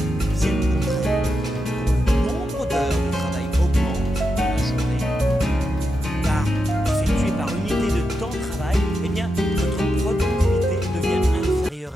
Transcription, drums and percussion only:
0.20 kick, cross-stick, closed hi-hat, shaker
0.41 kick, closed hi-hat, shaker
0.62 closed hi-hat, shaker
0.82 cross-stick, closed hi-hat, shaker
1.03 kick, closed hi-hat, shaker
1.24 kick, closed hi-hat, shaker
1.44 cross-stick, closed hi-hat, shaker
1.66 closed hi-hat, shaker
1.87 kick, closed hi-hat, shaker
2.07 kick, cross-stick, closed hi-hat, shaker
2.29 closed hi-hat, shaker
2.49 closed hi-hat, shaker
2.70 kick, closed hi-hat, shaker
2.91 kick, cross-stick, closed hi-hat, shaker
3.11 closed hi-hat, shaker
3.32 closed hi-hat
3.52 kick, cross-stick, closed hi-hat, shaker
3.74 kick, closed hi-hat, shaker
3.94 closed hi-hat, shaker
4.15 cross-stick, closed hi-hat, shaker
4.36 kick, closed hi-hat, shaker
4.57 kick, closed hi-hat, shaker
4.78 cross-stick, closed hi-hat, shaker
4.99 closed hi-hat, shaker
5.20 kick, closed hi-hat, shaker
5.40 kick, cross-stick, closed hi-hat, shaker
5.60 closed hi-hat, shaker
5.80 closed hi-hat, shaker
6.02 kick, closed hi-hat, shaker
6.22 kick, cross-stick, closed hi-hat, shaker
6.44 closed hi-hat, shaker
6.64 closed hi-hat, shaker
6.85 kick, cross-stick, closed hi-hat, shaker
7.06 kick, closed hi-hat, shaker
7.27 closed hi-hat, shaker
7.47 cross-stick, closed hi-hat
7.68 kick, closed hi-hat, shaker
7.89 kick, closed hi-hat, shaker
8.10 cross-stick, closed hi-hat, shaker
8.31 closed hi-hat
8.51 kick, closed hi-hat, shaker
8.72 kick, cross-stick, closed hi-hat, shaker
8.93 closed hi-hat, shaker
9.15 closed hi-hat
9.35 kick, closed hi-hat, shaker
9.56 kick, cross-stick, closed hi-hat, shaker
9.76 closed hi-hat, shaker
9.97 closed hi-hat, shaker
10.19 kick, cross-stick, closed hi-hat, shaker
10.40 kick, closed hi-hat, shaker
10.60 closed hi-hat, shaker
10.82 cross-stick, closed hi-hat
11.01 kick, closed hi-hat, shaker
11.22 kick, closed hi-hat, shaker
11.43 cross-stick, closed hi-hat, shaker
11.64 closed hi-hat, shaker

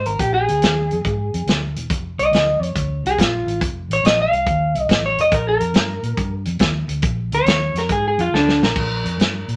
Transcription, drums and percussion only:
0.06 closed hi-hat
0.19 kick, closed hi-hat
0.48 closed hi-hat
0.62 snare, closed hi-hat
0.91 closed hi-hat
1.04 kick, closed hi-hat
1.34 closed hi-hat
1.47 snare, closed hi-hat
1.76 closed hi-hat
1.90 kick, closed hi-hat
2.19 closed hi-hat
2.33 snare, closed hi-hat
2.63 closed hi-hat
2.76 kick, closed hi-hat
3.06 closed hi-hat
3.19 kick, snare, closed hi-hat
3.48 closed hi-hat
3.61 kick, closed hi-hat
3.91 closed hi-hat
4.05 snare, closed hi-hat
4.33 closed hi-hat
4.46 kick, closed hi-hat
4.75 closed hi-hat
4.89 kick, snare, closed hi-hat
5.18 closed hi-hat
5.31 kick, closed hi-hat
5.60 closed hi-hat
5.74 snare, closed hi-hat
6.03 closed hi-hat
6.17 kick, closed hi-hat
6.45 closed hi-hat
6.59 kick, snare, closed hi-hat
6.89 closed hi-hat
7.02 kick, closed hi-hat
7.32 closed hi-hat
7.46 snare, closed hi-hat
7.75 snare, closed hi-hat
7.89 kick, closed hi-hat
8.19 closed hi-hat
8.35 snare
8.48 snare
8.63 snare
8.76 kick, crash
9.05 closed hi-hat
9.19 snare, closed hi-hat
9.49 closed hi-hat

